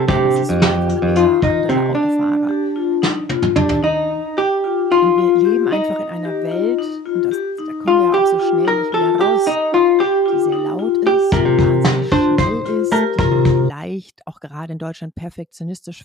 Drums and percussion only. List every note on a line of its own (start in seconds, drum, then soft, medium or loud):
0.09 kick loud
0.09 closed hi-hat medium
0.36 closed hi-hat medium
0.62 snare medium
0.62 closed hi-hat medium
0.89 closed hi-hat medium
1.16 closed hi-hat medium
1.42 kick medium
1.42 closed hi-hat soft
1.69 closed hi-hat soft
3.03 snare medium
3.29 high tom medium
3.42 mid tom medium
3.56 mid tom medium
3.69 floor tom medium
11.32 kick loud
11.32 closed hi-hat medium
11.59 kick medium
11.59 closed hi-hat medium
11.85 snare medium
11.85 closed hi-hat medium
12.12 kick medium
12.12 closed hi-hat medium
12.38 kick medium
12.38 closed hi-hat medium
12.65 closed hi-hat soft
12.92 closed hi-hat medium
13.18 kick loud
13.18 closed hi-hat medium
13.45 kick medium
13.45 closed hi-hat medium